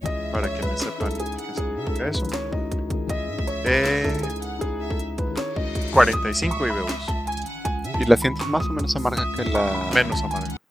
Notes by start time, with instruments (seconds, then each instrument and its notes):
0.03 808-style bass C#2, felt piano E3 C#4 E4, grand piano D#5, violin section E5, kick, closed hi-hat
0.08 felt piano G#4
0.35 808-style bass C#2, kick
0.43 grand piano C#5, closed hi-hat
0.62 808-style bass C#2, grand piano B4, kick, closed hi-hat
0.82 snare, clap, closed hi-hat
0.98 808-style bass C#2, felt piano C#4 D#4 E4, grand piano A4, kick, closed hi-hat
1.03 felt piano G#4, closed hi-hat
1.11 closed hi-hat
1.15 closed hi-hat
1.19 grand piano G#4, violin section G#5, closed hi-hat
1.26 closed hi-hat
1.32 closed hi-hat
1.38 violin section F#5, closed hi-hat
1.55 808-style bass C#2, felt piano C#4 D#4 E4, grand piano G#4, kick, closed hi-hat
1.60 felt piano G#4
1.76 808-style bass C#3, violin section E5
1.87 808-style bass C#2, grand piano A4, kick
1.96 closed hi-hat
2.06 808-style bass G#2
2.14 808-style bass C#2, grand piano B4, kick, closed hi-hat, open hi-hat
2.20 felt piano D#3 C#4, closed hi-hat
2.25 felt piano E4 G#4, closed hi-hat
2.29 closed hi-hat
2.33 grand piano C#5, snare, clap, closed hi-hat
2.51 808-style bass C#2, felt piano C#4 D#4 E4, grand piano D#5, kick
2.55 felt piano F#4
2.72 808-style bass C#2, kick, closed hi-hat
2.88 808-style bass C#2, felt piano D#3 C#4 E4, kick, closed hi-hat
2.93 felt piano G#4
3.07 808-style bass C#2, felt piano E3 C#4 E4, grand piano D#5, violin section E5, kick, closed hi-hat
3.12 felt piano G#4
3.28 808-style bass G#2
3.39 808-style bass C#2, kick
3.47 grand piano C#5, closed hi-hat
3.66 808-style bass C#2, grand piano B4, kick, closed hi-hat
3.85 snare, clap, closed hi-hat
4.02 808-style bass C#2, felt piano C#4 D#4 E4, grand piano A4, kick, closed hi-hat
4.07 felt piano G#4, closed hi-hat
4.14 closed hi-hat
4.19 closed hi-hat
4.23 grand piano G#4, violin section G#5, closed hi-hat
4.30 closed hi-hat
4.36 closed hi-hat
4.42 violin section F#5, closed hi-hat
4.59 808-style bass C#2, felt piano C#4 D#4 E4, grand piano G#4, kick, closed hi-hat
4.64 felt piano G#4
4.80 violin section E5
4.90 808-style bass C#2, grand piano A4, kick
4.99 closed hi-hat
5.18 808-style bass C#2, grand piano B4, kick, closed hi-hat
5.26 felt piano D#3 C#4 E4
5.31 felt piano G#4
5.37 grand piano C#5, snare, clap, closed hi-hat, reverse cymbal
5.54 808-style bass C#2, felt piano C#4 D#4 E4, grand piano D#5, violin section D#5, kick
5.58 felt piano F#4
5.75 808-style bass C#2, kick, closed hi-hat
5.82 closed hi-hat
5.88 closed hi-hat
5.92 808-style bass C#2, felt piano D#3 C#4 E4, violin section C#5, kick, open hi-hat
5.97 felt piano G#4
6.13 808-style bass C#2, ambient pad D#3 E3 C#4, violin section E5, grand piano D#6, kick, closed hi-hat, impact
6.33 closed hi-hat
6.42 808-style bass C#2, kick
6.51 grand piano C#6, closed hi-hat
6.70 grand piano B5
6.89 snare, clap, closed hi-hat
7.08 808-style bass C#2, grand piano A5, kick, closed hi-hat
7.27 violin section G#5, grand piano G#5, closed hi-hat
7.32 closed hi-hat
7.37 closed hi-hat
7.42 closed hi-hat
7.46 violin section F#5, closed hi-hat
7.65 808-style bass C#2, grand piano G#5, kick, closed hi-hat
7.84 808-style bass C#3, violin section E5, closed hi-hat
7.94 808-style bass C#2, grand piano A5, kick
8.03 closed hi-hat
8.22 grand piano B5
8.41 808-style bass G#2, grand piano C#6, snare, clap, closed hi-hat
8.51 808-style bass C#2
8.60 808-style bass C#2, grand piano D#6, kick
8.79 808-style bass C#2, kick, closed hi-hat
8.98 open hi-hat
9.17 808-style bass C#2, ambient pad D#3, violin section E5, grand piano D#6, kick, closed hi-hat
9.36 808-style bass G#2, closed hi-hat
9.46 808-style bass C#2, kick
9.55 grand piano C#6, closed hi-hat
9.74 grand piano B5
9.93 snare, clap, closed hi-hat
10.12 808-style bass C#2, grand piano A5, kick, closed hi-hat
10.31 grand piano G#5, violin section G#5, closed hi-hat
10.36 closed hi-hat
10.41 closed hi-hat
10.45 closed hi-hat
10.50 violin section F#5, closed hi-hat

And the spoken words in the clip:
para quienes sepan qué significa eso. 45 eh, IBUs. ¿Y la sientes más o menos amarga que la...? Menos amarga.